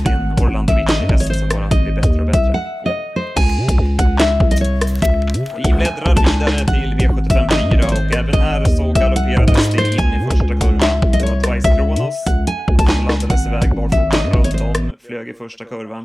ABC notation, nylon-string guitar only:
X:1
M:4/4
L:1/16
Q:1/4=145
K:C#m
V:1 name="Nylon-string guitar"
f6 e2 d3 c ^B2 z2 | d6 e2 f3 d3 ^B2 | g6 f2 e3 d c2 z2 | e6 f2 g3 a g4 |
f6 e2 d3 c ^B2 z2 | d6 e2 f3 d3 ^B2 | g6 f2 e3 d c2 z2 | e6 f2 g3 a g4 |
f6 e2 d3 c ^B2 z2 |]